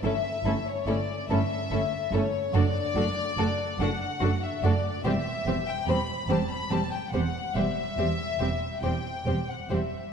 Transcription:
X:1
M:12/8
L:1/16
Q:3/8=48
K:Clyd
V:1 name="Violin section"
e3 ^c d2 e4 c2 d6 f3 e d2 | e3 g b2 a b a g f2 e6 g3 f e2 |]
V:2 name="Violin section"
[EA]2 [EA]2 [EA]2 [EA]2 [EA]2 [EA]2 [FA]2 [FA]2 [FA]2 [FA]2 [FA]2 [FA]2 | [Gc]2 [Gc]2 [Gc]2 [Gc]2 [Gc]2 [Gc]2 [Gc]2 [Gc]2 [Gc]2 [Gc]2 [Gc]2 [Gc]2 |]
V:3 name="Viola section"
[A,^C]2 [A,C]2 [A,C]2 [A,C]2 [A,C]2 [A,C]2 [A,D]2 [A,D]2 [A,D]2 [A,D]2 [A,D]2 [A,D]2 | [G,C]2 [G,C]2 [G,C]2 [G,C]2 [G,C]2 [G,C]2 [G,C]2 [G,C]2 [G,C]2 [G,C]2 [G,C]2 [G,C]2 |]
V:4 name="Cello section" clef=bass
G,,2 G,,2 G,,2 G,,2 G,,2 G,,2 F,,2 F,,2 F,,2 F,,2 F,,2 F,,2 | E,,2 E,,2 E,,2 E,,2 E,,2 E,,2 E,,2 E,,2 E,,2 E,,2 E,,2 E,,2 |]
V:5 name="Double bass section" clef=bass
G,,,2 G,,,2 G,,,2 G,,,2 G,,,2 G,,,2 F,,,2 F,,,2 F,,,2 F,,,2 F,,,2 F,,,2 | E,,,2 E,,,2 E,,,2 E,,,2 E,,,2 E,,,2 E,,,2 E,,,2 E,,,2 E,,,2 E,,,2 E,,,2 |]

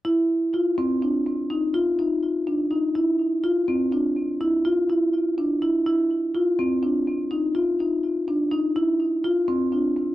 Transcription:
X:1
M:6/8
L:1/8
Q:3/8=83
K:Dm
V:1 name="Marimba"
E2 F C D2 | _E F E2 D E | E2 F C D2 | E F E2 D E |
E2 F C D2 | _E F E2 D E | E2 F C D2 |]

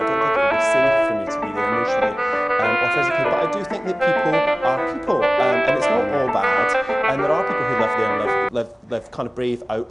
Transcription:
X:1
M:4/4
L:1/8
Q:1/4=198
K:Ddor
V:1 name="Upright piano"
[E,Ee] [^C^c^c']2 [A,Aa]2 [^C,Cc] [E,Ee]2 | [D,Dd] [A,Aa]2 [Ddd']2 [A,Aa]2 [D,Dd]- | [D,Dd] [B,Bb]2 [F,Ff]2 [B,,B,B] [D,Dd]2 | [A,,A,A] [F,Ff]2 [A,Aa]2 [F,Ff]2 [E,Ee]- |
[E,Ee] [Ccc']2 [G,Gg]2 [C,Cc] [E,Ee]2 | [D,Dd] [A,Aa]2 [Ddd']2 [A,Aa]2 [G,Gg]- | [G,Gg] [Ddd']2 [A,Aa]2 [D,Dd] [G,Gg]2 |]
V:2 name="Tenor saxophone"
A,2 ^C E4 z | z2 B,2 C C B,2 | B, F3 E D2 z | z2 C2 D D C B, |
z2 D2 E E D C | z2 B,2 C C A, B,- | B,6 B,2 |]
V:3 name="Upright bass" clef=bass
A,,,3 E,,3 D,,2- | D,,3 ^F,,3 G,,2- | G,,3 D,,3 F,,2- | F,,3 F,,3 C,,2- |
C,,3 G,,3 D,,2- | D,,3 A,,,3 G,,,2- | G,,,3 D,,3 C,,2 |]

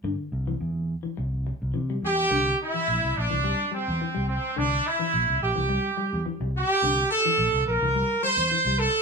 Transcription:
X:1
M:4/4
L:1/16
Q:1/4=106
K:Cmix
V:1 name="Horn section"
z12 z2 G2- | G2 E4 D4 C4 C2 | D2 E4 G6 z2 G2- | G2 A4 B4 c4 A2 |]
V:2 name="Clean electric guitar" clef=bass
D,2 z E,2 z2 E, z4 E, G,2 z | D,2 z E,2 z2 E, G,2 G,2 E, G,2 z | D,2 z E,2 z2 E, G,2 G,2 E, G,2 z | D,2 z E,2 z2 E, G,2 G,2 E, G,2 z |]
V:3 name="Fingered electric bass" clef=bass
G,, z C,,2 E,,3 z C,,3 C,, C,2 E,,2 | C,,2 z2 B,,, C,, B,,, C,,2 z2 E,, z C,,2 z | C,,2 z2 B,,, C,, B,,, C,,2 z2 E,, z C,,2 z | C,,2 z2 B,,, C,, B,,, C,,2 z2 E,, z C,,2 z |]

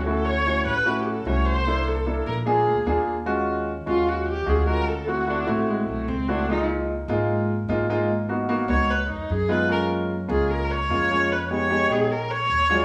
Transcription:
X:1
M:4/4
L:1/16
Q:1/4=149
K:D
V:1 name="Viola"
A2 c4 B3- B/2 G/2 A2 c2 =c2- | =c2 A4 _B2 ^G6 z2 | [K:Ebm] z6 F2 G2 =G2 A2 B2 | =A2 ^F2 =D2 =A,2 _A,2 =A,2 =C2 D2 |
E2 z12 z2 | z6 d2 c2 E2 A2 c2 | B2 z4 A2 B2 d6 | c2 d4 A2 B2 d6 |]
V:2 name="Grand piano"
[A,CEF]2 z2 [A,CEF]2 z2 [A,CEF]2 z2 [A,CEF]2 z2 | [_B,DEA]2 z2 [B,DEA]2 z2 [^A,D^E^G]2 z2 [A,DEG]2 z2 | [K:Ebm] [A,DFG]4 z2 [A,DFG]4 z2 [A,DFG]2 [A,DFG]2 | z2 [=A,=C=E^F]2 [A,CEF]2 [A,CEF]6 z2 [A,CEF]2 |
[A,B,EF]4 z2 [A,B,EF]4 z2 [A,B,EF]2 [A,B,EF]2 | z2 [B,CEG]2 [B,CEG]2 [B,CEG]2 z6 [A,CEF]2 | [A,B,DF]4 z2 [A,B,DF]4 z2 [A,B,DF]2 [A,B,DF]2 | z2 [A,CE=G]2 [A,CEG]2 [A,CEG]2 z6 [_G,A,=DF]2 |]
V:3 name="Upright bass" clef=bass
D,,6 A,,,6 =C,,4- | =C,,6 _B,,,4 D,,2 ^D,,4- | [K:Ebm] ^D,,6 E,,6 =D,,4- | =D,,6 =A,,,4 C,,2 _D,,4- |
D,,6 A,,,6 A,,,4- | A,,,6 D,,4 F,,2 G,,4- | G,,6 D,,6 F,,4- | F,,6 B,,,6 E,,4 |]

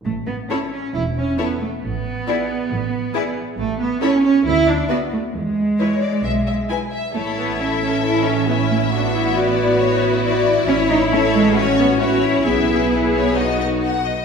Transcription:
X:1
M:4/4
L:1/8
Q:1/4=136
K:A
V:1 name="Violin section"
z2 c2 z2 c2 | z2 d2 z2 d2 | z2 c2 z2 d2 | z2 B2 z2 B2 |
c2 e4 e2- | e2 d2 c B d2 | [K:Alyd] c2 c2 c2 c2 | e2 B c d d f d |]
V:2 name="Violin section"
z2 A2 z2 A2 | z2 G2 z2 G2 | z2 A2 z2 B2 | z2 c d e e g e |
A2 A4 E2 | F2 E2 E4- | [K:Alyd] E2 A2 F2 E2 | G4 F3 z |]
V:3 name="Viola section"
z2 E2 z2 E2 | z2 E2 z2 E2 | z2 E2 z2 F2 | z2 E2 z2 E2 |
E4 C4 | D E F6 | [K:Alyd] E4 C2 F E | E4 D3 z |]
V:4 name="Cello section"
A, B, C C E C B, A, | B,6- B, z | A, B, C C E D B, A, | G,6 z2 |
A, B, C C E C B, A, | B,6- B, z | [K:Alyd] C D C G, A, B, C2 | B,6- B, z |]
V:5 name="Double bass section" clef=bass
A,,,2 z2 E,,,2 z2 | A,,,2 z2 A,,,2 z2 | A,,,2 z2 D,,2 z2 | E,,2 z2 B,,,2 z2 |
A,,,8- | A,,,8 | [K:Alyd] A,,,8 | B,,,6- B,,, z |]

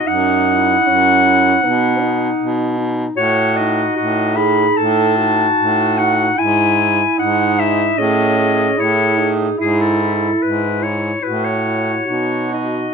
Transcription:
X:1
M:4/4
L:1/16
Q:1/4=75
K:Bmix
V:1 name="Clarinet"
f12- f2 z2 | c2 d4 b2 a6 f2 | g4 f2 e2 d4 c3 z | G A3 B2 c2 B c4- c d2 |]
V:2 name="Alto saxophone"
D4 C4 B,2 D4 z2 | F4 F2 G2 A2 F6 | E4 D4 C4 E2 D2 | E6 z2 F4 F4 |]
V:3 name="Clarinet"
z2 E4 E2 D2 D4 D2 | z2 D4 D4 D4 D2 | E2 E4 E2 G2 G4 G2 | E2 E4 E2 E2 E2 D2 D2 |]
V:4 name="Baritone saxophone" clef=bass
F,,4 F,,4 B,,4 B,,4 | A,,4 A,,4 A,,4 A,,4 | G,,4 G,,4 A,,4 A,,4 | G,,4 G,,4 A,,4 B,,4 |]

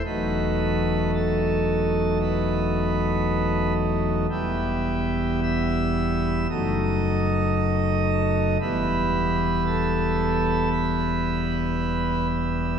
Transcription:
X:1
M:4/4
L:1/8
Q:1/4=57
K:Em
V:1 name="Pipe organ"
B2 A2 B3 z | G2 e2 ^d4 | B2 A2 B3 z |]
V:2 name="Pipe organ" clef=bass
[E,,,E,,F,A,^D]8 | [E,,,E,,G,B,E]4 [F,,,F,,F,A,^D]4 | [E,,,E,,G,B,E]8 |]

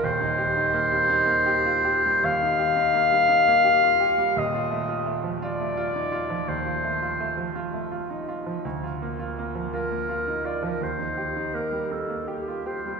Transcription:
X:1
M:12/8
L:1/16
Q:3/8=56
K:Cdor
V:1 name="Clarinet"
c12 f12 | e4 z2 d6 c6 z6 | z6 B4 d B c4 B2 A2 G2 c2 |]
V:2 name="Grand piano"
[E,,,E,,] E G E B, G, E B, G F G G, E,, E G E B, G, E B, G F G G, | [E,,,E,,] F A, F A, F, F A, F E F F, E,, F A, F A, F, F A, F E F F, | D,, F B, F B, F, F B, F E F F, E,, E G E B, G, E B, G F G G, |]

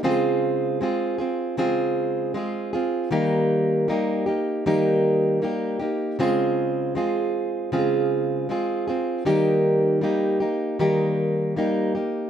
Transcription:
X:1
M:4/4
L:1/8
Q:"Swing 16ths" 1/4=78
K:Ebmix
V:1 name="Steel-string acoustic guitar"
[D,A,CFA]2 [A,CFA] [CFA] [D,A,CFA]2 [A,CFA] [CFA] | [E,G,B,EG]2 [G,B,EG] [B,EG] [E,G,B,EG]2 [G,B,EG] [B,EG] | [D,A,CFA]2 [A,CFA]2 [D,A,CFA]2 [A,CFA] [CFA] | [E,G,B,EG]2 [G,B,EG] [B,EG] [E,G,B,EG]2 [G,B,EG] [B,EG] |]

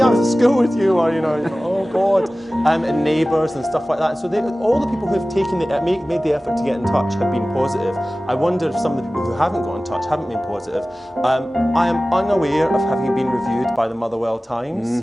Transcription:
X:1
M:6/8
L:1/16
Q:3/8=53
K:Eblyd
V:1 name="Grand piano"
B6 z6 | b2 f2 g2 f2 e2 f2 | b2 f2 b2 f2 e2 f2 | b2 f2 b2 f2 e2 f2 |
c'2 f2 a2 f2 e2 f2 | f b g f G b g f G b g f |]
V:2 name="Grand piano" clef=bass
[B,,F,B,D]12 | E,,2 F,4 z4 B,2 | D,,2 F,4 z4 B,2 | G,,2 F,4 z4 B,2 |
F,,2 F,4 z4 C2 | E,,6 G,6 |]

